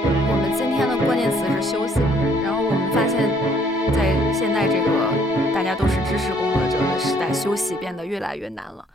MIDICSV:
0, 0, Header, 1, 9, 480
1, 0, Start_track
1, 0, Tempo, 482703
1, 41, Time_signature, 4, 2, 24, 8
1, 6281, Tempo, 491400
1, 8223, End_track
2, 0, Start_track
2, 0, Title_t, "Violin section"
2, 0, Program_c, 0, 48
2, 0, Note_on_c, 0, 68, 41
2, 1925, Note_off_c, 0, 68, 0
2, 1968, Note_on_c, 0, 69, 51
2, 5762, Note_off_c, 0, 69, 0
2, 5792, Note_on_c, 0, 69, 52
2, 7670, Note_off_c, 0, 69, 0
2, 8223, End_track
3, 0, Start_track
3, 0, Title_t, "Violin section"
3, 0, Program_c, 1, 48
3, 0, Note_on_c, 1, 64, 41
3, 1913, Note_off_c, 1, 64, 0
3, 1958, Note_on_c, 1, 64, 42
3, 5758, Note_off_c, 1, 64, 0
3, 5792, Note_on_c, 1, 66, 44
3, 7708, Note_off_c, 1, 66, 0
3, 8223, End_track
4, 0, Start_track
4, 0, Title_t, "French horn section"
4, 0, Program_c, 2, 60
4, 0, Note_on_c, 2, 56, 43
4, 0, Note_on_c, 2, 64, 38
4, 1916, Note_off_c, 2, 64, 0
4, 1917, Note_off_c, 2, 56, 0
4, 1940, Note_on_c, 2, 64, 48
4, 1943, Note_on_c, 2, 57, 52
4, 5617, Note_off_c, 2, 57, 0
4, 5617, Note_off_c, 2, 64, 0
4, 5786, Note_on_c, 2, 66, 51
4, 5799, Note_on_c, 2, 57, 45
4, 7667, Note_off_c, 2, 66, 0
4, 7673, Note_off_c, 2, 57, 0
4, 8223, End_track
5, 0, Start_track
5, 0, Title_t, "Viola section"
5, 0, Program_c, 3, 48
5, 39, Note_on_c, 3, 52, 46
5, 264, Note_off_c, 3, 52, 0
5, 289, Note_on_c, 3, 56, 31
5, 369, Note_off_c, 3, 56, 0
5, 761, Note_on_c, 3, 56, 35
5, 840, Note_off_c, 3, 56, 0
5, 993, Note_on_c, 3, 52, 39
5, 1220, Note_off_c, 3, 52, 0
5, 1241, Note_on_c, 3, 56, 29
5, 1321, Note_off_c, 3, 56, 0
5, 1476, Note_on_c, 3, 61, 42
5, 1556, Note_off_c, 3, 61, 0
5, 1957, Note_on_c, 3, 52, 45
5, 2180, Note_off_c, 3, 52, 0
5, 2203, Note_on_c, 3, 57, 35
5, 2283, Note_off_c, 3, 57, 0
5, 2678, Note_on_c, 3, 57, 37
5, 2758, Note_off_c, 3, 57, 0
5, 2927, Note_on_c, 3, 52, 51
5, 3145, Note_off_c, 3, 52, 0
5, 3176, Note_on_c, 3, 57, 33
5, 3256, Note_off_c, 3, 57, 0
5, 3426, Note_on_c, 3, 61, 39
5, 3505, Note_off_c, 3, 61, 0
5, 3889, Note_on_c, 3, 52, 48
5, 4106, Note_off_c, 3, 52, 0
5, 4131, Note_on_c, 3, 57, 40
5, 4211, Note_off_c, 3, 57, 0
5, 4607, Note_on_c, 3, 57, 36
5, 4687, Note_off_c, 3, 57, 0
5, 4838, Note_on_c, 3, 52, 49
5, 5061, Note_off_c, 3, 52, 0
5, 5086, Note_on_c, 3, 57, 38
5, 5166, Note_off_c, 3, 57, 0
5, 5323, Note_on_c, 3, 61, 33
5, 5403, Note_off_c, 3, 61, 0
5, 5783, Note_on_c, 3, 54, 48
5, 6013, Note_off_c, 3, 54, 0
5, 6034, Note_on_c, 3, 57, 34
5, 6113, Note_off_c, 3, 57, 0
5, 6509, Note_on_c, 3, 57, 41
5, 6587, Note_off_c, 3, 57, 0
5, 6759, Note_on_c, 3, 54, 40
5, 6978, Note_off_c, 3, 54, 0
5, 6995, Note_on_c, 3, 57, 32
5, 7073, Note_off_c, 3, 57, 0
5, 7236, Note_on_c, 3, 61, 32
5, 7315, Note_off_c, 3, 61, 0
5, 8223, End_track
6, 0, Start_track
6, 0, Title_t, "Cello section"
6, 0, Program_c, 4, 48
6, 47, Note_on_c, 4, 49, 44
6, 127, Note_off_c, 4, 49, 0
6, 292, Note_on_c, 4, 49, 37
6, 371, Note_off_c, 4, 49, 0
6, 767, Note_on_c, 4, 49, 36
6, 846, Note_off_c, 4, 49, 0
6, 1001, Note_on_c, 4, 49, 48
6, 1080, Note_off_c, 4, 49, 0
6, 1244, Note_on_c, 4, 49, 34
6, 1323, Note_off_c, 4, 49, 0
6, 1483, Note_on_c, 4, 49, 35
6, 1562, Note_off_c, 4, 49, 0
6, 1958, Note_on_c, 4, 49, 49
6, 2038, Note_off_c, 4, 49, 0
6, 2201, Note_on_c, 4, 49, 41
6, 2281, Note_off_c, 4, 49, 0
6, 2682, Note_on_c, 4, 49, 41
6, 2762, Note_off_c, 4, 49, 0
6, 2920, Note_on_c, 4, 49, 58
6, 3000, Note_off_c, 4, 49, 0
6, 3160, Note_on_c, 4, 49, 38
6, 3239, Note_off_c, 4, 49, 0
6, 3405, Note_on_c, 4, 49, 37
6, 3485, Note_off_c, 4, 49, 0
6, 3870, Note_on_c, 4, 49, 51
6, 3950, Note_off_c, 4, 49, 0
6, 4119, Note_on_c, 4, 49, 39
6, 4199, Note_off_c, 4, 49, 0
6, 4588, Note_on_c, 4, 49, 39
6, 4667, Note_off_c, 4, 49, 0
6, 4841, Note_on_c, 4, 49, 52
6, 4921, Note_off_c, 4, 49, 0
6, 5072, Note_on_c, 4, 49, 36
6, 5151, Note_off_c, 4, 49, 0
6, 5322, Note_on_c, 4, 49, 35
6, 5402, Note_off_c, 4, 49, 0
6, 5784, Note_on_c, 4, 49, 55
6, 5864, Note_off_c, 4, 49, 0
6, 6031, Note_on_c, 4, 49, 38
6, 6111, Note_off_c, 4, 49, 0
6, 6510, Note_on_c, 4, 49, 38
6, 6589, Note_off_c, 4, 49, 0
6, 6744, Note_on_c, 4, 49, 47
6, 6822, Note_off_c, 4, 49, 0
6, 6984, Note_on_c, 4, 49, 33
6, 7062, Note_off_c, 4, 49, 0
6, 7225, Note_on_c, 4, 49, 34
6, 7303, Note_off_c, 4, 49, 0
6, 8223, End_track
7, 0, Start_track
7, 0, Title_t, "Double bass section"
7, 0, Program_c, 5, 48
7, 40, Note_on_c, 5, 37, 43
7, 265, Note_off_c, 5, 37, 0
7, 1964, Note_on_c, 5, 37, 52
7, 2184, Note_off_c, 5, 37, 0
7, 3866, Note_on_c, 5, 37, 54
7, 4093, Note_off_c, 5, 37, 0
7, 5788, Note_on_c, 5, 37, 50
7, 6016, Note_off_c, 5, 37, 0
7, 8223, End_track
8, 0, Start_track
8, 0, Title_t, "Cymbal swell"
8, 0, Program_c, 6, 119
8, 7711, Note_on_c, 6, 60, 37
8, 8223, Note_off_c, 6, 60, 0
8, 8223, End_track
9, 0, Start_track
9, 0, Title_t, "Taiko and cinematic ensemble drums"
9, 1954, Note_on_c, 9, 41, 48
9, 2053, Note_off_c, 9, 41, 0
9, 5791, Note_on_c, 9, 41, 50
9, 5891, Note_off_c, 9, 41, 0
9, 6506, Note_on_c, 9, 41, 28
9, 6603, Note_off_c, 9, 41, 0
9, 8223, End_track
0, 0, End_of_file